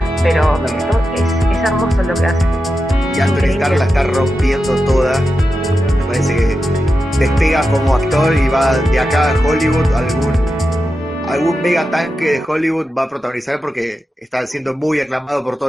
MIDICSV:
0, 0, Header, 1, 6, 480
1, 0, Start_track
1, 0, Key_signature, 3, "minor"
1, 0, Tempo, 495868
1, 893, Time_signature, 4, 2, 24, 8
1, 12051, End_track
2, 0, Start_track
2, 0, Title_t, "Ambient pad"
2, 0, Program_c, 0, 92
2, 0, Note_on_c, 0, 59, 71
2, 0, Note_on_c, 0, 64, 68
2, 0, Note_on_c, 0, 68, 82
2, 2772, Note_off_c, 0, 59, 0
2, 2773, Note_off_c, 0, 64, 0
2, 2817, Note_on_c, 0, 66, 61
2, 4716, Note_off_c, 0, 66, 0
2, 4746, Note_on_c, 0, 64, 68
2, 6640, Note_off_c, 0, 64, 0
2, 6657, Note_on_c, 0, 64, 66
2, 6662, Note_on_c, 0, 61, 76
2, 8533, Note_off_c, 0, 68, 0
2, 8558, Note_off_c, 0, 61, 0
2, 8580, Note_on_c, 0, 59, 70
2, 8584, Note_on_c, 0, 69, 82
2, 10457, Note_off_c, 0, 64, 0
2, 10478, Note_off_c, 0, 59, 0
2, 10479, Note_off_c, 0, 69, 0
2, 10494, Note_on_c, 0, 71, 73
2, 10497, Note_on_c, 0, 62, 59
2, 10497, Note_on_c, 0, 66, 59
2, 10500, Note_on_c, 0, 50, 61
2, 12051, Note_off_c, 0, 50, 0
2, 12051, Note_off_c, 0, 62, 0
2, 12051, Note_off_c, 0, 66, 0
2, 12051, Note_off_c, 0, 71, 0
2, 12051, End_track
3, 0, Start_track
3, 0, Title_t, "Viola"
3, 0, Program_c, 1, 41
3, 0, Note_on_c, 1, 64, 96
3, 409, Note_on_c, 1, 62, 84
3, 423, Note_off_c, 1, 64, 0
3, 898, Note_on_c, 1, 64, 81
3, 913, Note_off_c, 1, 62, 0
3, 1856, Note_off_c, 1, 64, 0
3, 2805, Note_on_c, 1, 61, 107
3, 3490, Note_off_c, 1, 61, 0
3, 3787, Note_on_c, 1, 66, 95
3, 4263, Note_on_c, 1, 68, 102
3, 4277, Note_off_c, 1, 66, 0
3, 4746, Note_on_c, 1, 66, 103
3, 4761, Note_off_c, 1, 68, 0
3, 5215, Note_on_c, 1, 64, 91
3, 5230, Note_off_c, 1, 66, 0
3, 5626, Note_off_c, 1, 64, 0
3, 5636, Note_on_c, 1, 62, 58
3, 5704, Note_on_c, 1, 61, 79
3, 5719, Note_off_c, 1, 62, 0
3, 6419, Note_off_c, 1, 61, 0
3, 6669, Note_on_c, 1, 61, 90
3, 7628, Note_on_c, 1, 66, 100
3, 7643, Note_off_c, 1, 61, 0
3, 7870, Note_on_c, 1, 64, 99
3, 7884, Note_off_c, 1, 66, 0
3, 8110, Note_on_c, 1, 68, 99
3, 8124, Note_off_c, 1, 64, 0
3, 8272, Note_on_c, 1, 71, 74
3, 8287, Note_off_c, 1, 68, 0
3, 8355, Note_on_c, 1, 69, 99
3, 8370, Note_off_c, 1, 71, 0
3, 10024, Note_off_c, 1, 69, 0
3, 10487, Note_on_c, 1, 62, 86
3, 11891, Note_off_c, 1, 62, 0
3, 12051, End_track
4, 0, Start_track
4, 0, Title_t, "Grand piano"
4, 0, Program_c, 2, 0
4, 0, Control_c, 2, 64, 127
4, 0, Note_on_c, 2, 52, 71
4, 0, Note_on_c, 2, 56, 73
4, 0, Note_on_c, 2, 59, 77
4, 0, Note_on_c, 2, 64, 91
4, 0, Note_on_c, 2, 68, 78
4, 63, Note_off_c, 2, 64, 0
4, 63, Note_on_c, 2, 64, 90
4, 127, Note_off_c, 2, 64, 0
4, 182, Note_off_c, 2, 52, 0
4, 182, Note_on_c, 2, 52, 72
4, 246, Note_off_c, 2, 52, 0
4, 303, Note_off_c, 2, 56, 0
4, 303, Note_on_c, 2, 56, 70
4, 366, Note_off_c, 2, 56, 0
4, 428, Note_off_c, 2, 59, 0
4, 428, Note_on_c, 2, 59, 74
4, 534, Note_off_c, 2, 59, 0
4, 546, Note_on_c, 2, 52, 68
4, 654, Note_off_c, 2, 52, 0
4, 664, Note_off_c, 2, 68, 0
4, 664, Note_on_c, 2, 68, 71
4, 727, Note_off_c, 2, 68, 0
4, 781, Note_on_c, 2, 64, 100
4, 845, Note_off_c, 2, 64, 0
4, 896, Note_on_c, 2, 52, 82
4, 963, Note_off_c, 2, 52, 0
4, 1018, Note_on_c, 2, 56, 75
4, 1084, Note_off_c, 2, 56, 0
4, 1143, Note_on_c, 2, 59, 65
4, 1252, Note_off_c, 2, 59, 0
4, 1262, Note_on_c, 2, 52, 68
4, 1372, Note_off_c, 2, 52, 0
4, 1381, Note_on_c, 2, 68, 75
4, 1445, Note_off_c, 2, 68, 0
4, 1498, Note_on_c, 2, 64, 92
4, 1564, Note_off_c, 2, 64, 0
4, 1617, Note_on_c, 2, 52, 70
4, 1683, Note_off_c, 2, 52, 0
4, 1732, Note_on_c, 2, 56, 73
4, 1801, Note_off_c, 2, 56, 0
4, 1851, Note_on_c, 2, 59, 76
4, 1966, Note_off_c, 2, 59, 0
4, 1973, Note_on_c, 2, 52, 71
4, 2080, Note_off_c, 2, 52, 0
4, 2095, Note_on_c, 2, 52, 69
4, 2200, Note_off_c, 2, 52, 0
4, 2215, Note_on_c, 2, 52, 69
4, 2321, Note_off_c, 2, 52, 0
4, 2335, Note_on_c, 2, 52, 92
4, 2448, Note_off_c, 2, 52, 0
4, 2454, Note_on_c, 2, 68, 90
4, 2568, Note_off_c, 2, 68, 0
4, 2573, Note_on_c, 2, 64, 88
4, 2641, Note_off_c, 2, 64, 0
4, 2692, Note_on_c, 2, 52, 70
4, 2807, Note_off_c, 2, 52, 0
4, 2807, Note_on_c, 2, 66, 78
4, 2825, Control_c, 2, 64, 0
4, 2879, Note_off_c, 2, 66, 0
4, 2934, Note_on_c, 2, 54, 94
4, 3013, Control_c, 2, 64, 127
4, 3038, Note_off_c, 2, 54, 0
4, 3053, Note_on_c, 2, 54, 68
4, 3121, Note_off_c, 2, 54, 0
4, 3169, Note_on_c, 2, 56, 71
4, 3240, Note_off_c, 2, 56, 0
4, 3287, Note_on_c, 2, 57, 77
4, 3404, Note_off_c, 2, 57, 0
4, 3412, Note_on_c, 2, 54, 66
4, 3527, Note_off_c, 2, 54, 0
4, 3529, Note_on_c, 2, 66, 72
4, 3600, Note_off_c, 2, 66, 0
4, 3656, Note_on_c, 2, 54, 89
4, 3757, Note_off_c, 2, 54, 0
4, 3771, Note_on_c, 2, 54, 80
4, 3841, Note_off_c, 2, 54, 0
4, 3891, Note_on_c, 2, 56, 70
4, 3960, Note_off_c, 2, 56, 0
4, 4007, Note_on_c, 2, 57, 68
4, 4124, Note_off_c, 2, 57, 0
4, 4132, Note_on_c, 2, 54, 70
4, 4247, Note_off_c, 2, 54, 0
4, 4251, Note_on_c, 2, 66, 75
4, 4321, Note_off_c, 2, 66, 0
4, 4373, Note_on_c, 2, 54, 84
4, 4475, Note_off_c, 2, 54, 0
4, 4489, Note_on_c, 2, 54, 72
4, 4559, Note_off_c, 2, 54, 0
4, 4613, Note_on_c, 2, 56, 68
4, 4681, Note_off_c, 2, 56, 0
4, 4729, Note_on_c, 2, 57, 81
4, 4845, Note_off_c, 2, 57, 0
4, 4853, Note_on_c, 2, 54, 76
4, 4967, Note_off_c, 2, 54, 0
4, 4976, Note_on_c, 2, 66, 73
4, 5043, Note_off_c, 2, 66, 0
4, 5089, Note_on_c, 2, 54, 99
4, 5199, Note_off_c, 2, 54, 0
4, 5213, Note_on_c, 2, 54, 77
4, 5281, Note_off_c, 2, 54, 0
4, 5327, Note_on_c, 2, 56, 70
4, 5399, Note_off_c, 2, 56, 0
4, 5442, Note_on_c, 2, 57, 74
4, 5561, Note_off_c, 2, 57, 0
4, 5569, Note_on_c, 2, 54, 69
4, 5685, Note_off_c, 2, 54, 0
4, 5686, Note_on_c, 2, 66, 79
4, 5758, Note_off_c, 2, 66, 0
4, 5808, Note_on_c, 2, 54, 93
4, 5918, Note_off_c, 2, 54, 0
4, 5932, Note_on_c, 2, 54, 68
4, 6001, Note_off_c, 2, 54, 0
4, 6051, Note_on_c, 2, 56, 72
4, 6120, Note_off_c, 2, 56, 0
4, 6170, Note_on_c, 2, 57, 74
4, 6285, Note_off_c, 2, 57, 0
4, 6289, Note_on_c, 2, 54, 74
4, 6405, Note_off_c, 2, 54, 0
4, 6410, Note_on_c, 2, 66, 69
4, 6480, Note_off_c, 2, 66, 0
4, 6528, Note_on_c, 2, 54, 100
4, 6644, Note_off_c, 2, 54, 0
4, 6647, Note_on_c, 2, 52, 84
4, 6664, Control_c, 2, 64, 0
4, 6718, Note_off_c, 2, 52, 0
4, 6775, Note_on_c, 2, 56, 76
4, 6841, Control_c, 2, 64, 127
4, 6842, Note_off_c, 2, 56, 0
4, 6898, Note_on_c, 2, 61, 72
4, 7010, Note_off_c, 2, 61, 0
4, 7021, Note_on_c, 2, 52, 75
4, 7131, Note_off_c, 2, 52, 0
4, 7138, Note_on_c, 2, 68, 75
4, 7204, Note_off_c, 2, 68, 0
4, 7259, Note_on_c, 2, 52, 101
4, 7364, Note_off_c, 2, 52, 0
4, 7378, Note_on_c, 2, 52, 71
4, 7444, Note_off_c, 2, 52, 0
4, 7500, Note_on_c, 2, 56, 73
4, 7565, Note_off_c, 2, 56, 0
4, 7619, Note_on_c, 2, 61, 81
4, 7730, Note_off_c, 2, 61, 0
4, 7741, Note_on_c, 2, 52, 68
4, 7851, Note_off_c, 2, 52, 0
4, 7858, Note_on_c, 2, 68, 72
4, 7924, Note_off_c, 2, 68, 0
4, 7977, Note_on_c, 2, 52, 94
4, 8084, Note_off_c, 2, 52, 0
4, 8099, Note_on_c, 2, 52, 82
4, 8164, Note_off_c, 2, 52, 0
4, 8219, Note_on_c, 2, 56, 73
4, 8284, Note_off_c, 2, 56, 0
4, 8332, Note_on_c, 2, 61, 73
4, 8447, Note_off_c, 2, 61, 0
4, 8453, Note_on_c, 2, 52, 76
4, 8567, Note_off_c, 2, 52, 0
4, 8576, Note_on_c, 2, 69, 82
4, 8587, Control_c, 2, 64, 0
4, 8643, Note_off_c, 2, 69, 0
4, 8700, Note_on_c, 2, 52, 96
4, 8753, Control_c, 2, 64, 127
4, 8806, Note_off_c, 2, 52, 0
4, 8820, Note_on_c, 2, 52, 74
4, 8885, Note_off_c, 2, 52, 0
4, 8929, Note_on_c, 2, 57, 68
4, 8999, Note_off_c, 2, 57, 0
4, 9050, Note_on_c, 2, 59, 84
4, 9166, Note_off_c, 2, 59, 0
4, 9168, Note_on_c, 2, 52, 74
4, 9284, Note_off_c, 2, 52, 0
4, 9287, Note_on_c, 2, 69, 78
4, 9358, Note_off_c, 2, 69, 0
4, 9410, Note_on_c, 2, 52, 92
4, 9518, Note_off_c, 2, 52, 0
4, 9533, Note_on_c, 2, 52, 83
4, 9601, Note_off_c, 2, 52, 0
4, 9657, Note_on_c, 2, 57, 75
4, 9723, Note_off_c, 2, 57, 0
4, 9771, Note_on_c, 2, 59, 71
4, 9886, Note_off_c, 2, 59, 0
4, 9892, Note_on_c, 2, 52, 72
4, 10007, Note_off_c, 2, 52, 0
4, 10011, Note_on_c, 2, 69, 76
4, 10080, Note_off_c, 2, 69, 0
4, 10133, Note_on_c, 2, 52, 92
4, 10238, Note_off_c, 2, 52, 0
4, 10253, Note_on_c, 2, 52, 77
4, 10321, Note_off_c, 2, 52, 0
4, 10378, Note_on_c, 2, 57, 75
4, 10444, Note_off_c, 2, 57, 0
4, 10490, Note_on_c, 2, 54, 63
4, 10505, Control_c, 2, 64, 0
4, 10560, Note_off_c, 2, 54, 0
4, 10611, Note_on_c, 2, 57, 57
4, 10680, Note_off_c, 2, 57, 0
4, 10692, Control_c, 2, 64, 127
4, 10736, Note_on_c, 2, 59, 57
4, 10848, Note_off_c, 2, 59, 0
4, 10851, Note_on_c, 2, 54, 54
4, 10966, Note_off_c, 2, 54, 0
4, 10969, Note_on_c, 2, 66, 63
4, 11039, Note_off_c, 2, 66, 0
4, 11093, Note_on_c, 2, 54, 73
4, 11192, Note_off_c, 2, 54, 0
4, 11207, Note_on_c, 2, 54, 58
4, 11278, Note_off_c, 2, 54, 0
4, 11332, Note_on_c, 2, 57, 55
4, 11401, Note_off_c, 2, 57, 0
4, 11449, Note_on_c, 2, 59, 59
4, 11565, Note_off_c, 2, 59, 0
4, 11570, Note_on_c, 2, 54, 57
4, 11686, Note_off_c, 2, 54, 0
4, 11694, Note_on_c, 2, 66, 60
4, 11762, Note_off_c, 2, 66, 0
4, 11816, Note_on_c, 2, 54, 74
4, 11919, Note_off_c, 2, 54, 0
4, 11934, Note_on_c, 2, 54, 62
4, 12002, Note_off_c, 2, 54, 0
4, 12051, End_track
5, 0, Start_track
5, 0, Title_t, "Double bass section"
5, 0, Program_c, 3, 48
5, 173, Note_on_c, 3, 40, 98
5, 368, Note_off_c, 3, 40, 0
5, 653, Note_on_c, 3, 40, 77
5, 848, Note_off_c, 3, 40, 0
5, 1130, Note_on_c, 3, 40, 93
5, 1326, Note_off_c, 3, 40, 0
5, 1614, Note_on_c, 3, 28, 75
5, 1808, Note_off_c, 3, 28, 0
5, 2089, Note_on_c, 3, 40, 93
5, 2285, Note_off_c, 3, 40, 0
5, 2570, Note_on_c, 3, 40, 71
5, 2766, Note_off_c, 3, 40, 0
5, 3047, Note_on_c, 3, 30, 86
5, 3245, Note_off_c, 3, 30, 0
5, 3533, Note_on_c, 3, 42, 80
5, 3727, Note_off_c, 3, 42, 0
5, 4014, Note_on_c, 3, 30, 97
5, 4208, Note_off_c, 3, 30, 0
5, 4497, Note_on_c, 3, 30, 75
5, 4689, Note_off_c, 3, 30, 0
5, 4974, Note_on_c, 3, 30, 84
5, 5168, Note_off_c, 3, 30, 0
5, 5457, Note_on_c, 3, 42, 78
5, 5650, Note_off_c, 3, 42, 0
5, 5935, Note_on_c, 3, 30, 99
5, 6128, Note_off_c, 3, 30, 0
5, 6418, Note_on_c, 3, 30, 76
5, 6610, Note_off_c, 3, 30, 0
5, 6897, Note_on_c, 3, 37, 90
5, 7090, Note_off_c, 3, 37, 0
5, 7375, Note_on_c, 3, 32, 76
5, 7568, Note_off_c, 3, 32, 0
5, 7852, Note_on_c, 3, 37, 99
5, 8047, Note_off_c, 3, 37, 0
5, 8333, Note_on_c, 3, 37, 80
5, 8527, Note_off_c, 3, 37, 0
5, 8809, Note_on_c, 3, 40, 92
5, 9005, Note_off_c, 3, 40, 0
5, 9292, Note_on_c, 3, 28, 79
5, 9768, Note_on_c, 3, 38, 88
5, 9772, Note_off_c, 3, 28, 0
5, 9965, Note_off_c, 3, 38, 0
5, 10248, Note_on_c, 3, 40, 89
5, 10445, Note_off_c, 3, 40, 0
5, 12051, End_track
6, 0, Start_track
6, 0, Title_t, "Drums"
6, 49, Note_on_c, 9, 82, 21
6, 146, Note_off_c, 9, 82, 0
6, 170, Note_on_c, 9, 82, 68
6, 267, Note_off_c, 9, 82, 0
6, 292, Note_on_c, 9, 82, 30
6, 389, Note_off_c, 9, 82, 0
6, 413, Note_on_c, 9, 82, 40
6, 414, Note_on_c, 9, 36, 105
6, 510, Note_off_c, 9, 82, 0
6, 511, Note_off_c, 9, 36, 0
6, 532, Note_on_c, 9, 82, 22
6, 629, Note_off_c, 9, 82, 0
6, 654, Note_on_c, 9, 82, 79
6, 751, Note_off_c, 9, 82, 0
6, 771, Note_on_c, 9, 82, 30
6, 868, Note_off_c, 9, 82, 0
6, 892, Note_on_c, 9, 82, 37
6, 894, Note_on_c, 9, 36, 99
6, 989, Note_off_c, 9, 82, 0
6, 990, Note_off_c, 9, 36, 0
6, 1009, Note_on_c, 9, 82, 19
6, 1106, Note_off_c, 9, 82, 0
6, 1129, Note_on_c, 9, 82, 73
6, 1225, Note_off_c, 9, 82, 0
6, 1247, Note_on_c, 9, 82, 32
6, 1344, Note_off_c, 9, 82, 0
6, 1362, Note_on_c, 9, 82, 40
6, 1375, Note_on_c, 9, 36, 105
6, 1459, Note_off_c, 9, 82, 0
6, 1471, Note_off_c, 9, 36, 0
6, 1486, Note_on_c, 9, 82, 20
6, 1583, Note_off_c, 9, 82, 0
6, 1605, Note_on_c, 9, 82, 70
6, 1701, Note_off_c, 9, 82, 0
6, 1731, Note_on_c, 9, 82, 29
6, 1827, Note_off_c, 9, 82, 0
6, 1847, Note_on_c, 9, 82, 40
6, 1854, Note_on_c, 9, 36, 95
6, 1944, Note_off_c, 9, 82, 0
6, 1951, Note_off_c, 9, 36, 0
6, 1971, Note_on_c, 9, 82, 20
6, 2068, Note_off_c, 9, 82, 0
6, 2089, Note_on_c, 9, 82, 73
6, 2186, Note_off_c, 9, 82, 0
6, 2208, Note_on_c, 9, 82, 30
6, 2305, Note_off_c, 9, 82, 0
6, 2325, Note_on_c, 9, 82, 40
6, 2334, Note_on_c, 9, 36, 95
6, 2421, Note_off_c, 9, 82, 0
6, 2431, Note_off_c, 9, 36, 0
6, 2444, Note_on_c, 9, 82, 22
6, 2541, Note_off_c, 9, 82, 0
6, 2563, Note_on_c, 9, 82, 75
6, 2660, Note_off_c, 9, 82, 0
6, 2681, Note_on_c, 9, 82, 29
6, 2778, Note_off_c, 9, 82, 0
6, 2799, Note_on_c, 9, 82, 38
6, 2813, Note_on_c, 9, 36, 91
6, 2896, Note_off_c, 9, 82, 0
6, 2909, Note_off_c, 9, 36, 0
6, 2920, Note_on_c, 9, 82, 18
6, 3016, Note_off_c, 9, 82, 0
6, 3038, Note_on_c, 9, 82, 72
6, 3135, Note_off_c, 9, 82, 0
6, 3166, Note_on_c, 9, 82, 29
6, 3262, Note_off_c, 9, 82, 0
6, 3289, Note_on_c, 9, 82, 38
6, 3294, Note_on_c, 9, 36, 105
6, 3386, Note_off_c, 9, 82, 0
6, 3391, Note_off_c, 9, 36, 0
6, 3410, Note_on_c, 9, 82, 19
6, 3507, Note_off_c, 9, 82, 0
6, 3526, Note_on_c, 9, 82, 64
6, 3623, Note_off_c, 9, 82, 0
6, 3649, Note_on_c, 9, 82, 28
6, 3746, Note_off_c, 9, 82, 0
6, 3766, Note_on_c, 9, 82, 40
6, 3774, Note_on_c, 9, 36, 101
6, 3863, Note_off_c, 9, 82, 0
6, 3871, Note_off_c, 9, 36, 0
6, 3888, Note_on_c, 9, 82, 19
6, 3984, Note_off_c, 9, 82, 0
6, 4007, Note_on_c, 9, 82, 65
6, 4104, Note_off_c, 9, 82, 0
6, 4128, Note_on_c, 9, 82, 29
6, 4224, Note_off_c, 9, 82, 0
6, 4251, Note_on_c, 9, 82, 38
6, 4255, Note_on_c, 9, 36, 101
6, 4348, Note_off_c, 9, 82, 0
6, 4352, Note_off_c, 9, 36, 0
6, 4371, Note_on_c, 9, 82, 21
6, 4468, Note_off_c, 9, 82, 0
6, 4492, Note_on_c, 9, 82, 69
6, 4589, Note_off_c, 9, 82, 0
6, 4614, Note_on_c, 9, 82, 28
6, 4711, Note_off_c, 9, 82, 0
6, 4737, Note_on_c, 9, 36, 90
6, 4737, Note_on_c, 9, 82, 36
6, 4834, Note_off_c, 9, 36, 0
6, 4834, Note_off_c, 9, 82, 0
6, 4854, Note_on_c, 9, 82, 18
6, 4951, Note_off_c, 9, 82, 0
6, 4976, Note_on_c, 9, 82, 68
6, 5073, Note_off_c, 9, 82, 0
6, 5094, Note_on_c, 9, 82, 28
6, 5191, Note_off_c, 9, 82, 0
6, 5218, Note_on_c, 9, 82, 36
6, 5219, Note_on_c, 9, 36, 92
6, 5315, Note_off_c, 9, 82, 0
6, 5316, Note_off_c, 9, 36, 0
6, 5340, Note_on_c, 9, 82, 20
6, 5437, Note_off_c, 9, 82, 0
6, 5459, Note_on_c, 9, 82, 64
6, 5556, Note_off_c, 9, 82, 0
6, 5584, Note_on_c, 9, 82, 28
6, 5681, Note_off_c, 9, 82, 0
6, 5700, Note_on_c, 9, 36, 95
6, 5703, Note_on_c, 9, 82, 39
6, 5797, Note_off_c, 9, 36, 0
6, 5799, Note_off_c, 9, 82, 0
6, 5822, Note_on_c, 9, 82, 19
6, 5919, Note_off_c, 9, 82, 0
6, 5942, Note_on_c, 9, 82, 63
6, 6039, Note_off_c, 9, 82, 0
6, 6058, Note_on_c, 9, 82, 29
6, 6155, Note_off_c, 9, 82, 0
6, 6176, Note_on_c, 9, 82, 40
6, 6180, Note_on_c, 9, 36, 95
6, 6273, Note_off_c, 9, 82, 0
6, 6277, Note_off_c, 9, 36, 0
6, 6297, Note_on_c, 9, 82, 19
6, 6394, Note_off_c, 9, 82, 0
6, 6417, Note_on_c, 9, 82, 74
6, 6514, Note_off_c, 9, 82, 0
6, 6536, Note_on_c, 9, 82, 27
6, 6633, Note_off_c, 9, 82, 0
6, 6660, Note_on_c, 9, 82, 35
6, 6661, Note_on_c, 9, 36, 93
6, 6757, Note_off_c, 9, 36, 0
6, 6757, Note_off_c, 9, 82, 0
6, 6779, Note_on_c, 9, 82, 18
6, 6876, Note_off_c, 9, 82, 0
6, 6900, Note_on_c, 9, 82, 66
6, 6997, Note_off_c, 9, 82, 0
6, 7019, Note_on_c, 9, 82, 28
6, 7116, Note_off_c, 9, 82, 0
6, 7137, Note_on_c, 9, 82, 35
6, 7139, Note_on_c, 9, 36, 100
6, 7234, Note_off_c, 9, 82, 0
6, 7236, Note_off_c, 9, 36, 0
6, 7258, Note_on_c, 9, 82, 18
6, 7355, Note_off_c, 9, 82, 0
6, 7379, Note_on_c, 9, 82, 65
6, 7475, Note_off_c, 9, 82, 0
6, 7500, Note_on_c, 9, 82, 27
6, 7597, Note_off_c, 9, 82, 0
6, 7617, Note_on_c, 9, 36, 95
6, 7623, Note_on_c, 9, 82, 37
6, 7714, Note_off_c, 9, 36, 0
6, 7720, Note_off_c, 9, 82, 0
6, 7738, Note_on_c, 9, 82, 19
6, 7835, Note_off_c, 9, 82, 0
6, 7855, Note_on_c, 9, 82, 63
6, 7951, Note_off_c, 9, 82, 0
6, 7976, Note_on_c, 9, 82, 28
6, 8073, Note_off_c, 9, 82, 0
6, 8096, Note_on_c, 9, 36, 94
6, 8101, Note_on_c, 9, 82, 38
6, 8193, Note_off_c, 9, 36, 0
6, 8198, Note_off_c, 9, 82, 0
6, 8219, Note_on_c, 9, 82, 20
6, 8316, Note_off_c, 9, 82, 0
6, 8340, Note_on_c, 9, 82, 66
6, 8437, Note_off_c, 9, 82, 0
6, 8457, Note_on_c, 9, 82, 27
6, 8554, Note_off_c, 9, 82, 0
6, 8575, Note_on_c, 9, 82, 36
6, 8576, Note_on_c, 9, 36, 88
6, 8671, Note_off_c, 9, 82, 0
6, 8672, Note_off_c, 9, 36, 0
6, 8699, Note_on_c, 9, 82, 18
6, 8795, Note_off_c, 9, 82, 0
6, 8817, Note_on_c, 9, 82, 66
6, 8913, Note_off_c, 9, 82, 0
6, 8938, Note_on_c, 9, 82, 29
6, 9035, Note_off_c, 9, 82, 0
6, 9055, Note_on_c, 9, 36, 98
6, 9057, Note_on_c, 9, 82, 37
6, 9152, Note_off_c, 9, 36, 0
6, 9153, Note_off_c, 9, 82, 0
6, 9177, Note_on_c, 9, 82, 19
6, 9274, Note_off_c, 9, 82, 0
6, 9295, Note_on_c, 9, 82, 68
6, 9392, Note_off_c, 9, 82, 0
6, 9415, Note_on_c, 9, 82, 26
6, 9512, Note_off_c, 9, 82, 0
6, 9534, Note_on_c, 9, 36, 94
6, 9534, Note_on_c, 9, 82, 41
6, 9631, Note_off_c, 9, 36, 0
6, 9631, Note_off_c, 9, 82, 0
6, 9652, Note_on_c, 9, 82, 20
6, 9749, Note_off_c, 9, 82, 0
6, 9771, Note_on_c, 9, 82, 71
6, 9868, Note_off_c, 9, 82, 0
6, 9892, Note_on_c, 9, 82, 29
6, 9989, Note_off_c, 9, 82, 0
6, 10013, Note_on_c, 9, 36, 98
6, 10014, Note_on_c, 9, 82, 39
6, 10110, Note_off_c, 9, 36, 0
6, 10111, Note_off_c, 9, 82, 0
6, 10135, Note_on_c, 9, 82, 21
6, 10232, Note_off_c, 9, 82, 0
6, 10256, Note_on_c, 9, 82, 71
6, 10353, Note_off_c, 9, 82, 0
6, 10378, Note_on_c, 9, 82, 30
6, 10475, Note_off_c, 9, 82, 0
6, 12051, End_track
0, 0, End_of_file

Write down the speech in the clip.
pero Claro. es, es hermoso lo que hace. Y Anthony. Starr la está rompiendo toda. Me parece que despega como actor y va de acá a Hollywood, algún, algún mega tanque de Hollywood va a protagonizar porque está siendo muy aclamado por todo